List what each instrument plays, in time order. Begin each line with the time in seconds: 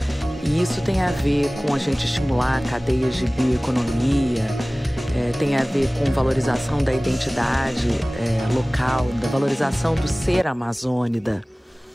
Already playing: upright bass C#2, reed electric piano C#3, analog synth pad D#4 A#4 C#5 D#5 F5
0.09 snare, ride, tambourine
0.20 upright bass D#2, reed electric piano D#3, synth stab D#4 F4 F#4 C#5, analog synth pad G#5, kick, ride, tambourine
0.45 upright bass A#1, ride, tambourine
0.58 synth stab D#4 F4 F#4 D#5, ride, tambourine
0.70 snare, ride, tambourine
0.82 reed electric piano C#3
0.94 kick, ride, tambourine
1.06 synth stab D#4 F4 F#4 C#5, snare, tambourine
1.19 reed electric piano G#3, kick, ride, tambourine
1.43 reed electric piano C#3, synth stab D#4 F4 F#4 C#5, ride, tambourine
1.56 reed electric piano G#3, tambourine
1.67 snare, ride, tambourine
1.80 reed electric piano F#3, snare
1.92 upright bass A#1, snare, ride, tambourine
2.05 tambourine
2.16 reed electric piano F#3, synth stab D#4 F4 F#4 C#5, kick, ride, tambourine
2.29 reed electric piano G#3, kick
2.41 upright bass A#1, reed electric piano C#3, ride, tambourine
2.53 reed electric piano A#3, synth stab D#4 F4 F#4 C#5, tambourine
2.65 snare, ride, tambourine
2.90 kick, ride, tambourine
3.02 synth stab D#4 F4 F#4 C#5, tambourine
3.13 upright bass D#2, reed electric piano F#3, ride, tambourine
3.27 kick, ride
3.38 synth stab D#4 F4 F#4 C#5, snare, ride, tambourine
3.51 upright bass D#2, reed electric piano C#3, snare, tambourine
3.62 snare, ride, tambourine
3.75 snare, ride, tambourine
3.87 upright bass A#1, reed electric piano C#3, synth stab D#4 F4 F#4 D#5, snare, tambourine
4.00 snare, ride, tambourine
4.11 upright bass D#2, reed electric piano D#3, synth stab D#4 F4 F#4 C#5, analog synth pad D#5, kick, ride, tambourine
4.36 upright bass A#1, ride, tambourine
4.48 synth stab D#4 F4 F#4 D#5, ride, tambourine
4.59 snare, ride, tambourine
4.73 reed electric piano C#3
4.84 kick, ride, tambourine
4.97 synth stab D#4 F4 F#4 C#5, snare, tambourine
5.08 reed electric piano G#3, kick, ride, tambourine
5.33 reed electric piano C#3, synth stab D#4 F4 F#4 C#5, ride, tambourine
5.46 reed electric piano G#3, tambourine
5.58 snare, ride, tambourine
5.70 reed electric piano F#3, snare
5.82 upright bass A#1, snare, ride, tambourine
5.95 tambourine
6.05 reed electric piano F#3, synth stab D#4 F4 F#4 C#5, kick, ride, tambourine
6.19 reed electric piano G#3, kick
6.31 upright bass A#1, reed electric piano C#3, ride, tambourine
6.43 reed electric piano A#3, synth stab D#4 F4 F#4 C#5, tambourine
6.54 snare, ride, tambourine
6.80 kick, ride, tambourine
6.92 synth stab D#4 F4 F#4 C#5, tambourine
7.04 reed electric piano F#3, open hi-hat, tambourine
7.28 snare, ride, tambourine
7.41 reed electric piano C#3, muted upright bass stroke, snare, tambourine
7.52 upright bass D#2, snare, ride, tambourine
7.66 snare, ride
7.77 upright bass C#2, reed electric piano C#3, snare, ride, tambourine
7.89 snare, ride, tambourine
8.01 upright bass D#2, reed electric piano D#3, synth stab D#4 F4 F#4 C#5, analog synth pad G#5, kick, ride, tambourine
8.26 upright bass A#1, ride, tambourine
8.39 synth stab D#4 F4 F#4 D#5, ride, tambourine
8.50 snare, ride, tambourine
8.63 reed electric piano C#3
8.74 kick, ride, tambourine
8.87 synth stab D#4 F4 F#4 C#5, snare, tambourine
8.98 reed electric piano G#3, kick, ride, tambourine
9.24 reed electric piano C#3, synth stab D#4 F4 F#4 C#5, ride, tambourine
9.36 reed electric piano G#3, tambourine
9.48 snare, ride, tambourine
9.61 reed electric piano F#3, snare
9.72 upright bass A#1, snare, ride, tambourine
9.85 tambourine
9.97 reed electric piano F#3, synth stab D#4 F4 F#4 C#5, kick, ride, tambourine
10.09 reed electric piano G#3, kick, tambourine
10.21 upright bass A#1, reed electric piano C#3, ride, tambourine
10.34 reed electric piano A#3, synth stab D#4 F4 F#4 C#5, tambourine